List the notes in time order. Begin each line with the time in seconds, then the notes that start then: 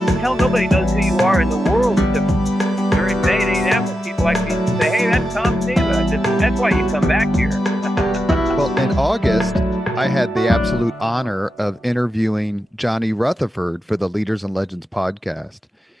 Already playing: F#3 A3 D4 E4 F#4 D5 E5 A5
0.08 F#1, cross-stick, shaker
0.25 shaker
0.39 F#1 F#3 A3 D4 E4, cross-stick, shaker
0.56 shaker
0.71 A1 G3 B3 C#4 E4 C#5, kick, shaker
0.88 shaker
1.02 open hi-hat, shaker
1.19 G3 B3 C#4 E4, cross-stick, mid tom, shaker
1.34 kick, shaker
1.51 shaker
1.65 F#1 G3 B3 C#4 E4, kick, cross-stick, shaker
1.83 shaker
1.97 G1 G3 B3 D4 G4 B4 D5 B5, kick, shaker
2.14 shaker
2.28 kick, mid tom, shaker
2.46 shaker
2.60 cross-stick, shaker
2.77 G3 B3 D4 G4, shaker
2.92 E1 G3 B3 D4 F#4 E5, cross-stick, shaker
3.09 shaker
3.23 E1 G3 B3 D4 F#4, shaker
3.40 shaker
3.55 open hi-hat, shaker
3.71 cross-stick, mid tom, shaker
3.86 shaker
4.03 shaker
4.18 D1 F#3 A3 D4 E4 F#4 D5 A5, shaker
4.35 cross-stick, shaker
4.50 F#3 A3 D4 E4, shaker
4.67 mid tom, shaker
4.81 cross-stick, mid tom, open hi-hat, shaker
4.98 F#3 A3 D4 E4, shaker
5.13 F#1, cross-stick, shaker
5.30 shaker
5.44 F#1 F#3 A3 D4 E4, cross-stick, shaker
5.61 shaker
5.76 A1 G3 B3 C#4 E4 G4 C#5 E5 A5, kick, shaker
5.93 shaker
6.08 shaker
6.24 G3 B3 C#4 E4 G4, cross-stick, mid tom, shaker
6.39 kick, shaker
6.56 shaker
6.71 F#1 G3 B3 C#4 E4 F#4, kick, cross-stick, shaker
6.88 shaker
7.02 G1 G3 B3 D4 G4 B4 D5 B5, kick, shaker
7.20 shaker
7.34 kick, mid tom, shaker
7.51 shaker
7.66 cross-stick, shaker
7.83 G3 B3 D4 G4, shaker
7.97 E1 G3 B3 D4 F#4 G4 D5 E5 B5, cross-stick, shaker
8.14 shaker
8.29 E1 G3 B3 D4 E4 F#4, kick, shaker
8.46 shaker
8.60 open hi-hat, shaker
8.77 G4, cross-stick, mid tom, shaker
8.92 kick, shaker
9.09 shaker
9.23 D1 F#3 A3 D4 E4 F#4 A5, shaker
9.40 cross-stick, shaker
9.55 F#3 A3 D4 E4, kick, shaker
9.72 shaker
9.86 cross-stick, mid tom, shaker
10.04 F#3 A3 D4 E4, shaker
10.36 F#4
10.49 D1 D3 F#3 A3 D4 E4 E5 F#5, kick, crash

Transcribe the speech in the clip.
hell, nobody knows who you are in the world except during May in Indianapolis, people actually say, "Hey, that's Tom Sneva." "That's why you come back here." well, in August, I had the absolute honor of interviewing Johnny Rutherford for the Leaders and Legends podcast,